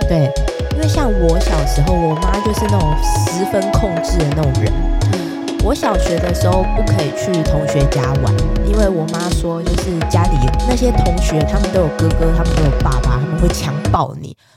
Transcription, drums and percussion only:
0.01 kick loud
0.01 closed hi-hat soft
0.36 closed hi-hat medium
0.48 snare loud
0.48 closed hi-hat medium
0.59 kick loud
0.71 kick loud
0.83 closed hi-hat medium
0.94 kick loud
0.94 closed hi-hat soft
1.29 closed hi-hat medium
1.41 snare soft
1.41 closed hi-hat soft
1.47 snare medium
1.52 snare medium
1.58 snare medium
1.76 closed hi-hat medium
1.87 kick loud
1.87 closed hi-hat soft
2.11 high bongo soft
2.16 high bongo soft
2.22 closed hi-hat medium
2.22 high bongo medium
2.28 high bongo medium
2.34 snare loud
2.34 closed hi-hat soft
2.45 kick loud
2.45 high bongo soft
2.49 high bongo soft
2.53 kick loud
2.53 high bongo soft
2.57 high bongo soft
2.61 high bongo medium
2.65 closed hi-hat medium
2.65 high bongo medium
2.80 kick loud
2.80 closed hi-hat soft
2.92 high bongo soft
3.15 closed hi-hat medium
3.15 high bongo soft
3.27 snare loud
3.27 closed hi-hat soft
3.62 closed hi-hat medium
3.73 kick loud
3.73 closed hi-hat soft
3.97 high bongo medium
4.08 high bongo medium
4.20 snare loud
4.20 closed hi-hat soft
4.32 kick loud
4.32 high bongo medium
4.43 kick loud
4.55 closed hi-hat medium
4.66 kick loud
4.66 closed hi-hat soft
5.01 closed hi-hat medium
5.01 high bongo medium
5.13 snare loud
5.13 closed hi-hat medium
5.48 closed hi-hat medium
5.48 high bongo medium
5.59 kick loud
5.59 closed hi-hat medium
5.83 high bongo medium
5.86 high bongo medium
5.89 high bongo soft
5.92 closed hi-hat soft
5.92 high bongo soft
5.94 high bongo medium
5.97 high bongo soft
6.00 closed hi-hat soft
6.00 high bongo soft
6.03 snare loud
6.03 closed hi-hat soft
6.03 high bongo soft
6.10 closed hi-hat soft
6.18 kick loud
6.18 high bongo soft
6.21 high bongo soft
6.24 high bongo medium
6.26 kick loud
6.26 high bongo medium
6.41 closed hi-hat medium
6.52 kick loud
6.52 closed hi-hat soft
6.64 high bongo soft
6.87 closed hi-hat medium
6.87 high bongo medium
6.99 snare loud
6.99 closed hi-hat soft
7.34 closed hi-hat medium
7.45 kick loud
7.45 closed hi-hat soft
7.69 high bongo medium
7.80 closed hi-hat medium
7.80 high bongo medium
7.92 snare loud
7.92 closed hi-hat soft
8.04 kick loud
8.04 high bongo medium
8.15 kick loud
8.27 closed hi-hat medium
8.38 kick loud
8.38 closed hi-hat medium
8.56 kick medium
8.73 closed hi-hat soft
8.73 high bongo medium
8.76 closed hi-hat soft
8.79 closed hi-hat soft
8.82 closed hi-hat medium
9.08 closed hi-hat medium
9.14 closed hi-hat medium
9.20 closed hi-hat medium
9.22 closed hi-hat medium
9.25 closed hi-hat soft
9.27 closed hi-hat soft
9.29 kick loud
9.29 closed hi-hat soft
9.32 closed hi-hat medium
9.66 kick soft
9.66 open hi-hat medium
9.66 high bongo medium
9.74 kick medium
9.74 snare loud
9.74 closed hi-hat medium
9.82 kick medium
10.01 kick loud
10.01 high bongo medium
10.13 closed hi-hat medium
10.25 closed hi-hat medium
10.36 kick soft
10.42 kick medium
10.48 kick medium
10.48 high bongo medium
10.54 kick medium
10.59 open hi-hat medium
10.71 kick loud
10.71 snare loud
10.71 closed hi-hat medium
10.94 high bongo medium
11.06 kick loud
11.06 closed hi-hat medium
11.18 closed hi-hat medium
11.29 high bongo medium
11.41 kick loud
11.52 open hi-hat soft
11.56 open hi-hat soft
11.60 snare loud
11.60 closed hi-hat medium
11.60 open hi-hat soft
11.76 kick loud
11.76 high bongo medium
11.99 closed hi-hat medium
12.11 kick loud
12.11 closed hi-hat medium
12.22 high bongo medium
12.45 kick medium
12.45 open hi-hat medium
12.48 kick medium
12.51 kick medium
12.54 kick medium
12.54 snare loud
12.54 closed hi-hat medium
12.54 high bongo medium
12.57 kick medium
12.60 kick medium
12.63 kick medium
12.63 high bongo medium
12.66 kick medium
12.72 high bongo soft
12.80 kick loud
12.92 closed hi-hat medium
13.04 closed hi-hat medium
13.04 high bongo medium
13.38 open hi-hat medium
13.50 kick loud
13.50 snare loud
13.50 closed hi-hat medium
13.50 high bongo soft
13.85 kick loud
13.85 closed hi-hat medium
13.85 high bongo medium

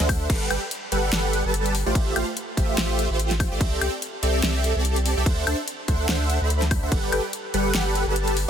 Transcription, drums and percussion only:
0.00 snare soft
0.00 closed hi-hat medium
0.09 kick loud
0.09 open hi-hat loud
0.09 high woodblock medium
0.30 kick loud
0.30 closed hi-hat medium
0.30 crash medium
0.30 crash soft
0.51 closed hi-hat medium
0.51 high woodblock medium
0.71 closed hi-hat medium
0.92 closed hi-hat medium
1.13 snare loud
1.13 closed hi-hat medium
1.13 crash soft
1.33 closed hi-hat medium
1.54 closed hi-hat medium
1.66 closed hi-hat medium
1.75 open hi-hat loud
1.95 kick loud
1.95 closed hi-hat medium
1.95 crash soft
2.16 closed hi-hat medium
2.16 high woodblock medium
2.37 closed hi-hat medium
2.57 kick medium
2.57 closed hi-hat medium
2.78 snare loud
2.78 closed hi-hat medium
2.78 crash soft
2.99 closed hi-hat medium
3.19 closed hi-hat medium
3.31 snare soft
3.31 closed hi-hat medium
3.40 kick loud
3.40 open hi-hat loud
3.40 high woodblock medium
3.61 kick loud
3.61 closed hi-hat medium
3.61 crash soft
3.81 closed hi-hat medium
3.81 high woodblock medium
4.02 closed hi-hat medium
4.23 closed hi-hat medium
4.43 snare loud
4.43 closed hi-hat medium
4.43 crash soft
4.64 closed hi-hat medium
4.85 closed hi-hat medium
4.96 closed hi-hat medium
5.06 open hi-hat loud
5.26 kick loud
5.26 closed hi-hat medium
5.26 crash soft
5.47 closed hi-hat medium
5.47 high woodblock medium
5.68 closed hi-hat medium
5.88 kick medium
5.88 closed hi-hat medium
6.09 snare loud
6.09 closed hi-hat medium
6.09 crash soft
6.30 closed hi-hat medium
6.50 closed hi-hat medium
6.62 snare soft
6.62 closed hi-hat medium
6.71 kick loud
6.71 open hi-hat medium
6.71 high woodblock medium
6.92 kick loud
6.92 closed hi-hat medium
6.92 crash soft
7.12 closed hi-hat medium
7.12 high woodblock medium
7.33 closed hi-hat medium
7.54 closed hi-hat medium
7.75 snare loud
7.75 closed hi-hat medium
7.75 crash soft
7.95 closed hi-hat medium
8.16 closed hi-hat medium
8.28 closed hi-hat medium
8.37 open hi-hat medium

